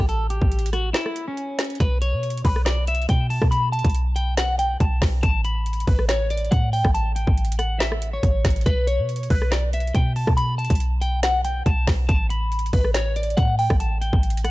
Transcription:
0.00 808-style bass A1
0.09 clean electric guitar A4, closed hi-hat
0.30 clean electric guitar G4, closed hi-hat
0.42 808-style bass A1, kick
0.52 closed hi-hat
0.59 closed hi-hat
0.66 closed hi-hat
0.73 clean electric guitar F#4, cross-stick, closed hi-hat
0.93 clean electric guitar E4, snare, closed hi-hat
1.06 cross-stick
1.16 closed hi-hat
1.28 clean electric guitar C#4
1.37 closed hi-hat
1.59 snare, closed hi-hat
1.64 closed hi-hat
1.70 closed hi-hat
1.75 closed hi-hat
1.80 808-style bass B1, clean electric guitar B4, kick, closed hi-hat
2.02 clean electric guitar C#5, closed hi-hat
2.13 808-style bass B2
2.23 closed hi-hat
2.30 closed hi-hat
2.37 closed hi-hat
2.45 808-style bass B1, clean electric guitar B4, kick, open hi-hat
2.56 cross-stick
2.65 clean electric guitar D5, snare, closed hi-hat
2.87 clean electric guitar E5, closed hi-hat
2.95 closed hi-hat
3.02 closed hi-hat
3.09 808-style bass B2, clean electric guitar G5, kick, closed hi-hat
3.30 clean electric guitar A5, open hi-hat
3.42 808-style bass B2, kick, cross-stick
3.51 clean electric guitar B5, closed hi-hat
3.72 clean electric guitar A5, closed hi-hat
3.79 closed hi-hat
3.84 808-style bass B1, kick, closed hi-hat
3.90 closed hi-hat
3.95 closed hi-hat
4.16 clean electric guitar G5, closed hi-hat
4.37 clean electric guitar F#5, snare, closed hi-hat
4.59 clean electric guitar G5, closed hi-hat
4.80 808-style bass B1, clean electric guitar A5, kick, closed hi-hat
5.02 808-style bass B1, kick, snare, open hi-hat
5.23 808-style bass A1, clean electric guitar A5, kick, closed hi-hat
5.45 clean electric guitar B5, closed hi-hat
5.66 closed hi-hat
5.73 closed hi-hat
5.80 closed hi-hat
5.87 808-style bass A1, clean electric guitar B4, kick, open hi-hat
5.99 cross-stick
6.08 clean electric guitar C#5, snare, closed hi-hat
6.30 clean electric guitar D5, closed hi-hat
6.38 closed hi-hat
6.45 closed hi-hat
6.51 808-style bass A2, clean electric guitar F#5, kick, closed hi-hat
6.73 clean electric guitar G5, open hi-hat
6.85 808-style bass A1, kick, cross-stick
6.94 clean electric guitar A5, closed hi-hat
7.16 clean electric guitar G5, closed hi-hat
7.27 808-style bass A1, kick
7.38 closed hi-hat
7.45 closed hi-hat
7.52 closed hi-hat
7.59 clean electric guitar F#5, cross-stick, closed hi-hat
7.79 clean electric guitar E5, snare, closed hi-hat
7.92 cross-stick
8.02 closed hi-hat
8.13 clean electric guitar C#5
8.23 808-style bass A1, kick, closed hi-hat
8.45 808-style bass A1, kick, snare, closed hi-hat
8.50 closed hi-hat
8.56 closed hi-hat
8.61 closed hi-hat
8.66 808-style bass B1, clean electric guitar B4, kick, closed hi-hat
8.87 clean electric guitar C#5, closed hi-hat
8.99 808-style bass B2
9.09 closed hi-hat
9.16 closed hi-hat
9.23 closed hi-hat
9.30 808-style bass B1, clean electric guitar B4, kick, open hi-hat
9.42 cross-stick
9.51 clean electric guitar D5, snare, closed hi-hat
9.73 clean electric guitar E5, closed hi-hat
9.80 closed hi-hat
9.87 closed hi-hat
9.95 808-style bass B2, clean electric guitar G5, kick, closed hi-hat
10.16 clean electric guitar A5, open hi-hat
10.27 808-style bass B2, kick, cross-stick
10.37 clean electric guitar B5, closed hi-hat
10.58 clean electric guitar A5, closed hi-hat
10.65 closed hi-hat
10.70 808-style bass B1, kick, closed hi-hat
10.75 closed hi-hat
10.80 closed hi-hat
11.01 clean electric guitar G5, closed hi-hat
11.23 clean electric guitar F#5, snare, closed hi-hat
11.45 clean electric guitar G5, closed hi-hat
11.66 808-style bass B1, clean electric guitar A5, kick, closed hi-hat
11.87 808-style bass B1, kick, snare, open hi-hat
12.09 808-style bass A1, clean electric guitar A5, kick, closed hi-hat
12.30 clean electric guitar B5, closed hi-hat
12.52 closed hi-hat
12.59 closed hi-hat
12.66 closed hi-hat
12.73 808-style bass A1, clean electric guitar B4, kick, open hi-hat
12.84 cross-stick
12.94 clean electric guitar C#5, snare, closed hi-hat
13.16 clean electric guitar D5, closed hi-hat
13.23 closed hi-hat
13.30 closed hi-hat
13.37 808-style bass A2, clean electric guitar F#5, kick, closed hi-hat
13.59 clean electric guitar G5, open hi-hat
13.70 808-style bass A1, kick, cross-stick
13.80 clean electric guitar A5, closed hi-hat
14.01 clean electric guitar G5, closed hi-hat
14.13 808-style bass A1, kick
14.23 closed hi-hat
14.30 closed hi-hat
14.37 closed hi-hat
14.44 clean electric guitar F#5, cross-stick, closed hi-hat

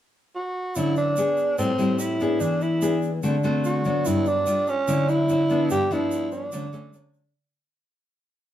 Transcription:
0.35 tenor saxophone F#4
0.75 nylon-string guitar D3 F#3 C#4 E4, tenor saxophone E4, shaker
0.96 tenor saxophone D4, shaker
1.16 nylon-string guitar B3 D4 G#4, shaker
1.37 shaker
1.58 nylon-string guitar A2 G3 C4 E4, tenor saxophone C4, shaker
1.78 nylon-string guitar G3 C4 E4, shaker
1.99 tenor saxophone E4, shaker
2.20 nylon-string guitar B3 D4 G#4, shaker
2.40 nylon-string guitar E3, tenor saxophone D4, shaker
2.61 tenor saxophone E4, shaker
2.81 nylon-string guitar B3 D4 G#4, shaker
3.02 shaker
3.23 nylon-string guitar D3 A3 C4 F#4, shaker
3.43 nylon-string guitar A3 C4 F#4, shaker
3.64 tenor saxophone F#4, shaker
3.84 nylon-string guitar F#3 B3 D4, shaker
4.05 nylon-string guitar G2, tenor saxophone E4, shaker
4.26 tenor saxophone D4, shaker
4.46 nylon-string guitar G3 D4 F4, shaker
4.67 tenor saxophone C#4, shaker
4.88 nylon-string guitar D3 F#3 C#4 E4, shaker
5.08 tenor saxophone E4, shaker
5.29 nylon-string guitar F#3 C#4 E4, shaker
5.50 nylon-string guitar F3 B3 D4, shaker
5.70 nylon-string guitar G2, tenor saxophone G4, shaker
5.91 nylon-string guitar F3 B3 D4, tenor saxophone E4, shaker
6.11 shaker
6.32 tenor saxophone D4, shaker
6.52 nylon-string guitar D3 F#3 A3 C#4, shaker
6.73 nylon-string guitar F#3 A3 C#4, shaker
6.93 nylon-string guitar F#3 A3 C#4, shaker
7.14 shaker

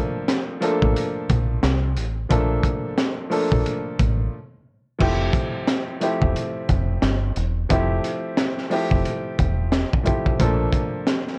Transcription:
Already playing: upright piano F3 A3 A#3 D4 A4
0.28 snare, closed hi-hat
0.60 upright piano F3 A3 A#3 D4 A4, closed hi-hat
0.82 fingered electric bass A1, kick
0.96 closed hi-hat
1.29 fingered electric bass A#1, kick, closed hi-hat
1.63 fingered electric bass C2, snare, closed hi-hat
1.97 fingered electric bass A1, closed hi-hat
2.29 fingered electric bass A#1, upright piano F3 A3 A#3 D4 A4, kick, closed hi-hat
2.63 kick, closed hi-hat
2.98 snare, closed hi-hat
3.30 upright piano F3 A3 A#3 D4 A4, open hi-hat
3.52 fingered electric bass A#1, kick
3.66 closed hi-hat
3.99 fingered electric bass A1, kick, closed hi-hat
4.99 fingered electric bass F1, upright piano F3 A3 C4 E4 G4, kick, crash
5.33 kick, closed hi-hat
5.67 snare, closed hi-hat
6.00 upright piano F3 A3 C4 E4 G4, closed hi-hat
6.22 fingered electric bass E1, kick
6.36 closed hi-hat
6.69 fingered electric bass F1, kick, closed hi-hat
7.02 fingered electric bass G1, snare, closed hi-hat
7.36 fingered electric bass E1, closed hi-hat
7.69 fingered electric bass F1, upright piano F3 A3 C4 E4 G4, kick, closed hi-hat
8.04 closed hi-hat
8.37 snare, closed hi-hat
8.58 snare
8.70 upright piano F3 A3 C4 E4 G4, open hi-hat
8.91 fingered electric bass F1, kick
9.05 closed hi-hat
9.39 fingered electric bass E1, kick, closed hi-hat
9.72 snare, closed hi-hat
9.93 kick
10.04 upright piano F3 A3 C4 E4 G4, kick, closed hi-hat
10.26 kick
10.39 fingered electric bass A#1, upright piano F3 A3 A#3 D4 A4, kick, closed hi-hat
10.72 kick, closed hi-hat
11.07 snare, closed hi-hat
11.28 snare

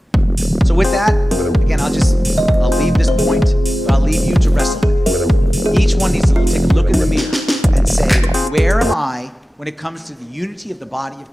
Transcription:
0.14 wobble bass F1, analog synth pad G#3 C4 F4 C5, kick
0.37 wobble bass D#1, open hi-hat
0.61 wobble bass F1, kick
0.84 synth stab C4 F4 G#4 C5, open hi-hat
1.08 kalimba G#4, kick
1.31 wobble bass F2, synth stab C4 F4 G#4 C5, kalimba A#4, open hi-hat
1.55 wobble bass F1, kick
1.78 wobble bass F1, open hi-hat
2.02 wobble bass F1, kick
2.25 wobble bass D#1, open hi-hat
2.38 kalimba D#5
2.48 wobble bass F1, kalimba D#5, kick
2.72 synth stab C4 F4 G#4 C5, open hi-hat
2.95 wobble bass F1, kick
3.08 kalimba C5
3.19 kalimba G#4, open hi-hat
3.31 kalimba G#4
3.42 kick
3.66 open hi-hat
3.89 wobble bass F1, kick
4.12 wobble bass D#1, open hi-hat
4.36 wobble bass F1, kick
4.59 synth stab C4 F4 G#4 C5, open hi-hat
4.83 kalimba G#4, kick
5.06 wobble bass F2, kalimba A#4, open hi-hat
5.30 wobble bass F1, kick
5.53 wobble bass F1, open hi-hat
5.66 kalimba G#4
5.76 wobble bass F1, kick
6.00 wobble bass D#1, open hi-hat
6.23 wobble bass F1, kick
6.36 kalimba F4
6.47 open hi-hat
6.70 wobble bass F2, kick
6.94 kalimba D#4, kick, open hi-hat
7.06 wobble bass F1
7.17 snare
7.33 snare
7.48 snare
7.64 wobble bass F1, kick, closed hi-hat
7.77 closed hi-hat
7.87 wobble bass D#1, open hi-hat
8.11 wobble bass F1, kick, clap, closed hi-hat
8.24 cross-stick, closed hi-hat
8.34 synth stab C4 F4 G#4 C5, open hi-hat
8.47 closed hi-hat
8.58 kalimba G#4, kick, closed hi-hat
8.71 closed hi-hat
8.81 wobble bass F2, synth stab C4 F4 G#4 C5, kalimba A#4, cross-stick, open hi-hat

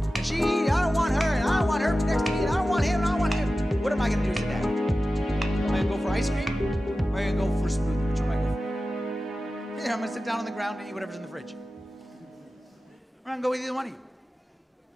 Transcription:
Already playing: synth drone G#3 B3 D#4
0.02 djembe slap, shaker
0.15 analog synth bass D#1, finger snap, shaker
0.30 djembe slap
0.39 tine electric piano G#3 B3 D#4 G#4, djembe slap, shaker
0.56 shaker
0.68 analog synth bass G#1, kick, shaker
0.82 shaker
0.95 shaker
1.08 analog synth bass G#1, shaker
1.21 finger snap, shaker
1.35 djembe slap, shaker
1.44 analog synth bass G#1, tine electric piano G#3 B3 D#4 G#4, shaker
1.61 kick, djembe bass, shaker
1.74 shaker
1.87 analog synth bass G#1, djembe slap, shaker
2.00 shaker
2.11 tine electric piano G#3 B3 D#4, shaker
2.16 tine electric piano A#4
2.26 analog synth bass D#1, finger snap, shaker
2.40 djembe bass
2.52 kick, djembe tone, shaker
2.65 djembe tone, djembe bass, shaker
2.78 analog synth bass G#1, kick, shaker
2.87 synth drone C#4
2.93 shaker
3.05 shaker
3.18 analog synth bass G#1, shaker
3.31 finger snap, shaker
3.44 djembe slap, shaker
3.56 analog synth bass G#1, shaker
3.71 kick, djembe bass, shaker
3.84 shaker
3.97 analog synth bass G#1, djembe tone, shaker
4.10 shaker
4.24 djembe slap, shaker
4.36 analog synth bass D#1, finger snap, shaker
4.50 djembe slap
4.60 tine electric piano G#3 B3 D#4 G#4, djembe slap, shaker
4.77 shaker
4.89 analog synth bass G#1, kick, shaker
5.03 shaker
5.16 shaker
5.29 analog synth bass G#1, shaker
5.42 finger snap, shaker
5.55 djembe slap, shaker
5.65 analog synth bass G#1, tine electric piano G#3 B3 D#4, shaker
5.69 tine electric piano G#4
5.81 kick, djembe bass, shaker
5.95 shaker
6.07 analog synth bass G#1, djembe slap, shaker
6.21 shaker
6.35 shaker
6.46 analog synth bass D#1, finger snap, shaker
6.60 djembe bass
6.73 kick, djembe tone, shaker
6.87 djembe tone, djembe bass, shaker
6.96 analog synth bass G#1, tine electric piano G#3 B3 D#4, synth drone G#3, kick
7.02 tine electric piano G#4
7.07 synth drone B3
7.15 synth drone D#4

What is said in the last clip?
And she, I don't want her, and I don't want her next to me, and I don't want him, and I don't want him. What am I gonna do as a dad? Am I gonna go for ice cream? Am I gonna go for smoothie? Which one am I gonna go for? I'm gonna sit down on the ground and eat whatever's in the fridge. I'm not gonna go with either one of you.